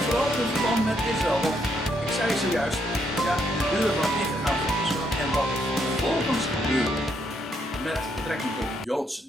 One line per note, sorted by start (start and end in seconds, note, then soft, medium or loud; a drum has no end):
0.00 0.11 D3 medium
0.00 0.11 A3 medium
0.00 0.11 D4 loud
0.00 snare loud
0.10 0.52 D1 medium
0.10 0.54 D2 loud
0.10 0.55 A2 loud
0.10 0.55 D3 loud
0.10 0.51 D5 medium
0.10 0.52 D6 loud
0.10 kick loud
0.10 crash medium
0.10 ride loud
0.33 ride medium
0.54 0.75 E1 loud
0.54 0.76 E2 medium
0.54 0.76 B2 medium
0.54 0.76 E3 medium
0.54 1.01 B5 loud
0.54 0.96 B6 medium
0.54 snare loud
0.54 ride loud
0.66 snare soft
0.76 0.97 D1 medium
0.76 0.94 D2 medium
0.76 0.94 A2 medium
0.76 ride medium
0.98 1.19 D1 medium
0.98 1.20 D2 medium
0.98 1.19 A2 medium
0.98 1.20 D3 loud
0.98 1.18 A5 medium
0.98 1.18 A6 medium
0.98 kick loud
0.98 ride loud
1.20 1.41 A1 medium
1.20 1.42 A2 medium
1.20 1.42 E3 loud
1.20 1.42 A3 loud
1.20 1.81 A5 medium
1.20 1.81 A6 medium
1.20 kick loud
1.20 ride medium
1.42 1.62 D1 medium
1.42 1.60 D2 medium
1.42 1.60 A2 medium
1.42 snare loud
1.42 ride medium
1.54 snare soft
1.63 1.84 D1 loud
1.63 1.83 D2 medium
1.63 1.84 A2 medium
1.63 1.85 D3 medium
1.63 kick loud
1.63 ride medium
1.85 2.06 D1 medium
1.85 2.02 D2 medium
1.85 2.03 A2 medium
1.85 2.48 D6 loud
1.85 kick loud
1.85 ride loud
1.89 2.48 D5 medium
2.08 2.29 A#1 loud
2.08 2.28 A#2 medium
2.08 2.29 F3 loud
2.08 2.29 A#3 loud
2.08 ride medium
2.29 2.50 C2 loud
2.29 2.50 C3 medium
2.29 2.50 G3 loud
2.29 2.51 C4 loud
2.29 snare loud
2.29 ride loud
2.41 snare soft
2.51 2.72 D1 medium
2.51 2.68 D2 medium
2.51 2.69 A2 medium
2.51 ride medium
2.72 2.93 A#1 medium
2.72 2.93 A#2 medium
2.72 2.93 F3 loud
2.72 2.94 A#3 loud
2.72 kick loud
2.72 ride loud
2.94 3.15 D1 medium
2.94 3.15 D2 loud
2.94 3.15 A2 medium
2.94 3.16 D3 loud
2.94 kick loud
2.94 ride medium
3.16 3.37 D1 medium
3.16 3.33 D2 medium
3.16 3.34 A2 medium
3.16 3.57 C5 medium
3.16 3.62 C6 loud
3.16 snare loud
3.16 ride loud
3.37 3.58 G1 loud
3.37 3.58 G2 medium
3.37 3.59 D3 medium
3.37 3.59 G3 medium
3.37 kick loud
3.37 ride medium
3.59 4.00 D1 medium
3.59 4.02 D2 loud
3.59 4.02 A2 loud
3.59 4.03 D3 loud
3.59 4.01 D5 medium
3.59 4.05 D6 loud
3.59 kick loud
3.59 ride loud
3.82 ride medium
4.03 4.23 E1 medium
4.03 4.23 E2 medium
4.03 4.24 B2 medium
4.03 4.24 E3 loud
4.03 4.44 B5 loud
4.03 4.44 B6 medium
4.03 snare loud
4.03 ride loud
4.24 4.45 D1 medium
4.24 4.42 D2 medium
4.24 4.42 A2 medium
4.24 ride medium
4.45 4.67 D1 loud
4.45 4.66 D2 loud
4.45 4.65 A2 loud
4.45 4.67 D3 medium
4.45 4.69 A5 medium
4.45 4.68 A6 medium
4.45 kick loud
4.45 ride loud
4.67 4.89 A1 loud
4.67 4.89 A2 loud
4.67 4.89 E3 loud
4.67 4.89 A3 loud
4.67 5.36 B5 medium
4.67 5.31 B6 medium
4.67 kick loud
4.67 ride medium
4.90 5.10 D1 medium
4.90 5.07 D2 medium
4.90 5.08 A2 medium
4.90 snare loud
4.90 ride medium
5.11 5.32 D1 loud
5.11 5.33 D2 medium
5.11 5.33 A2 medium
5.11 5.33 D3 medium
5.11 kick loud
5.11 ride medium
5.33 5.95 C2 medium
5.33 5.97 C3 medium
5.33 5.98 G3 loud
5.33 5.98 C4 loud
5.33 5.95 C5 medium
5.33 5.95 C6 medium
5.33 kick loud
5.33 ride loud
5.56 ride medium
5.77 snare loud
5.77 ride loud
5.89 snare soft
5.98 6.19 A#1 medium
5.98 6.20 A#2 medium
5.98 6.20 F3 loud
5.98 6.20 A#3 loud
5.98 kick loud
5.98 ride medium
6.20 6.62 D1 medium
6.20 6.64 D2 medium
6.20 6.64 A2 medium
6.20 6.63 D3 loud
6.20 high tom medium
6.33 snare medium
6.54 mid tom medium
6.64 7.06 D2 medium
6.64 7.07 D3 medium
6.64 7.07 A3 medium
6.64 7.08 D4 loud
6.64 mid tom medium
6.87 7.92 D6 loud
6.87 floor tom loud
6.97 floor tom loud
7.07 7.28 D2 medium
7.07 7.29 A2 medium
7.07 7.29 D3 medium
7.07 kick medium
7.07 open hi-hat medium
7.29 7.49 D2 medium
7.29 7.50 A2 medium
7.29 7.51 D3 medium
7.29 open hi-hat soft
7.51 7.72 D2 medium
7.51 7.73 A2 medium
7.51 7.73 D3 medium
7.51 7.95 A3 medium
7.51 cross-stick medium
7.51 open hi-hat medium
7.73 7.95 D2 medium
7.73 7.95 A2 medium
7.73 7.95 D3 medium
7.73 kick medium
7.73 open hi-hat soft
7.96 8.16 D2 medium
7.96 8.17 A2 medium
7.96 8.18 D3 medium
7.96 8.61 A3 medium
7.96 8.41 A5 medium
7.96 kick medium
7.96 open hi-hat medium
8.18 8.39 D2 medium
8.18 8.39 A2 medium
8.18 8.40 D3 medium
8.18 kick medium
8.18 open hi-hat soft
8.40 8.61 D2 medium
8.40 8.61 A2 medium
8.40 8.62 D3 medium
8.40 8.62 A5 medium
8.40 cross-stick medium
8.40 open hi-hat soft
8.62 8.82 D2 medium
8.62 8.83 A2 medium
8.62 8.83 D3 medium
8.62 8.85 A3 medium
8.62 8.85 G5 medium
8.62 kick medium
8.62 open hi-hat soft